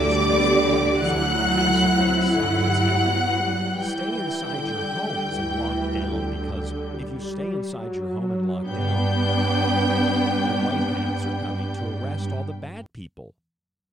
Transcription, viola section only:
0, 0, Header, 1, 2, 480
1, 0, Start_track
1, 0, Key_signature, 1, "major"
1, 0, Tempo, 1197605
1, 404, Tempo, 1330377
1, 884, Time_signature, 4, 2, 24, 8
1, 884, Tempo, 1449275
1, 1364, Tempo, 1534527
1, 1844, Tempo, 1608579
1, 2324, Tempo, 1719198
1, 3284, Tempo, 1648352
1, 4010, End_track
2, 0, Start_track
2, 0, Title_t, "Viola section"
2, 0, Program_c, 0, 48
2, 0, Note_on_c, 0, 67, 83
2, 43, Note_on_c, 0, 55, 80
2, 152, Note_on_c, 0, 59, 74
2, 160, Note_off_c, 0, 55, 0
2, 272, Note_on_c, 0, 55, 71
2, 276, Note_off_c, 0, 59, 0
2, 395, Note_off_c, 0, 67, 0
2, 400, Note_off_c, 0, 55, 0
2, 403, Note_on_c, 0, 50, 74
2, 405, Note_on_c, 0, 64, 86
2, 510, Note_off_c, 0, 50, 0
2, 516, Note_on_c, 0, 54, 66
2, 635, Note_off_c, 0, 54, 0
2, 635, Note_on_c, 0, 57, 67
2, 755, Note_on_c, 0, 60, 57
2, 758, Note_off_c, 0, 57, 0
2, 879, Note_on_c, 0, 50, 64
2, 883, Note_off_c, 0, 60, 0
2, 991, Note_off_c, 0, 50, 0
2, 996, Note_on_c, 0, 55, 58
2, 1118, Note_off_c, 0, 55, 0
2, 1120, Note_on_c, 0, 59, 56
2, 1236, Note_on_c, 0, 55, 58
2, 1241, Note_off_c, 0, 59, 0
2, 1360, Note_on_c, 0, 52, 78
2, 1361, Note_off_c, 0, 55, 0
2, 1364, Note_off_c, 0, 64, 0
2, 1585, Note_off_c, 0, 52, 0
2, 1595, Note_on_c, 0, 50, 60
2, 1841, Note_off_c, 0, 50, 0
2, 1841, Note_on_c, 0, 52, 70
2, 2078, Note_on_c, 0, 50, 61
2, 2081, Note_off_c, 0, 52, 0
2, 2317, Note_off_c, 0, 50, 0
2, 2325, Note_on_c, 0, 55, 80
2, 2561, Note_off_c, 0, 55, 0
2, 2561, Note_on_c, 0, 54, 69
2, 2800, Note_off_c, 0, 54, 0
2, 2805, Note_on_c, 0, 59, 92
2, 2805, Note_on_c, 0, 62, 92
2, 3845, Note_off_c, 0, 62, 0
2, 3846, Note_off_c, 0, 59, 0
2, 4010, End_track
0, 0, End_of_file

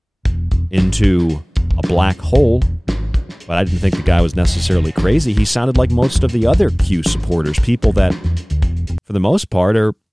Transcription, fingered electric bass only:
0, 0, Header, 1, 3, 480
1, 0, Start_track
1, 0, Key_signature, 4, "major"
1, 0, Tempo, 523560
1, 231, Time_signature, 4, 2, 24, 8
1, 8235, End_track
2, 0, Start_track
2, 0, Title_t, "Fingered electric bass"
2, 0, Program_c, 0, 33
2, 233, Note_on_c, 0, 28, 91
2, 429, Note_off_c, 0, 28, 0
2, 475, Note_on_c, 0, 28, 83
2, 578, Note_off_c, 0, 28, 0
2, 719, Note_on_c, 0, 32, 76
2, 914, Note_off_c, 0, 32, 0
2, 1439, Note_on_c, 0, 28, 90
2, 1635, Note_off_c, 0, 28, 0
2, 1803, Note_on_c, 0, 40, 92
2, 1896, Note_off_c, 0, 40, 0
2, 2043, Note_on_c, 0, 27, 76
2, 2136, Note_off_c, 0, 27, 0
2, 2160, Note_on_c, 0, 28, 84
2, 2356, Note_off_c, 0, 28, 0
2, 2403, Note_on_c, 0, 28, 92
2, 2505, Note_off_c, 0, 28, 0
2, 2634, Note_on_c, 0, 32, 92
2, 2833, Note_off_c, 0, 32, 0
2, 3359, Note_on_c, 0, 28, 67
2, 3556, Note_off_c, 0, 28, 0
2, 3731, Note_on_c, 0, 40, 97
2, 3822, Note_off_c, 0, 40, 0
2, 3965, Note_on_c, 0, 27, 72
2, 4058, Note_off_c, 0, 27, 0
2, 4083, Note_on_c, 0, 28, 94
2, 4278, Note_off_c, 0, 28, 0
2, 4320, Note_on_c, 0, 28, 99
2, 4424, Note_off_c, 0, 28, 0
2, 4563, Note_on_c, 0, 32, 85
2, 4758, Note_off_c, 0, 32, 0
2, 5281, Note_on_c, 0, 28, 90
2, 5476, Note_off_c, 0, 28, 0
2, 5648, Note_on_c, 0, 40, 91
2, 5739, Note_off_c, 0, 40, 0
2, 5883, Note_on_c, 0, 27, 84
2, 5976, Note_off_c, 0, 27, 0
2, 5996, Note_on_c, 0, 28, 102
2, 6193, Note_off_c, 0, 28, 0
2, 6234, Note_on_c, 0, 28, 97
2, 6339, Note_off_c, 0, 28, 0
2, 6474, Note_on_c, 0, 32, 79
2, 6671, Note_off_c, 0, 32, 0
2, 7191, Note_on_c, 0, 28, 85
2, 7388, Note_off_c, 0, 28, 0
2, 7559, Note_on_c, 0, 40, 83
2, 7651, Note_off_c, 0, 40, 0
2, 7799, Note_on_c, 0, 38, 95
2, 7891, Note_off_c, 0, 38, 0
2, 7910, Note_on_c, 0, 28, 112
2, 8106, Note_off_c, 0, 28, 0
2, 8152, Note_on_c, 0, 28, 99
2, 8235, Note_off_c, 0, 28, 0
2, 8235, End_track
3, 0, Start_track
3, 0, Title_t, "Muted fingered electric bass strokes"
3, 7436, Note_on_c, 9, 29, 52
3, 7527, Note_off_c, 9, 29, 0
3, 8235, End_track
0, 0, End_of_file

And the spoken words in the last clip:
into a black hole, but I didn't think the guy was necessarily crazy. He sounded like most of the other Q supporters, people that, for the most part, are